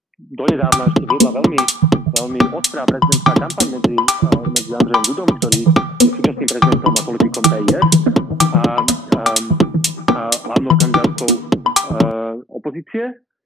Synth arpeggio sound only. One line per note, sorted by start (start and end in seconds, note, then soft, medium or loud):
0.62 0.66 E3 medium
0.72 0.78 D3 medium
0.86 0.90 E3 medium
1.20 1.24 B3 loud
1.82 1.86 E3 medium
1.92 1.98 D3 medium
2.06 2.10 E3 medium
2.40 2.44 B3 medium
3.02 3.06 E3 medium
3.12 3.18 D3 medium
3.26 3.30 E3 medium
3.60 3.64 B3 medium
4.22 4.26 E3 medium
4.32 4.38 D3 medium
4.46 4.50 E3 medium
4.80 4.84 B3 loud
5.42 5.46 E3 medium
5.52 5.58 D3 medium
5.66 5.70 E3 medium
6.00 6.04 B3 medium
6.62 6.66 E3 medium
6.72 6.78 D3 medium
6.86 6.90 E3 medium
7.20 7.24 B3 medium
7.44 7.50 E3 medium
7.68 7.72 E3 medium
7.82 7.85 E3 medium
7.92 7.95 E3 medium
8.06 8.08 B3 medium
8.30 8.34 E3 medium
8.40 8.43 E3 medium
8.54 8.58 E3 medium
8.88 8.92 B3 loud
9.50 9.54 E3 medium
9.60 9.63 E3 medium
9.74 9.78 E3 medium
10.08 10.12 B3 loud
10.70 10.74 E3 medium
10.80 10.82 E3 medium
10.94 10.98 E3 medium
11.28 11.32 B3 medium
11.90 11.94 E3 medium
12.00 12.03 E3 medium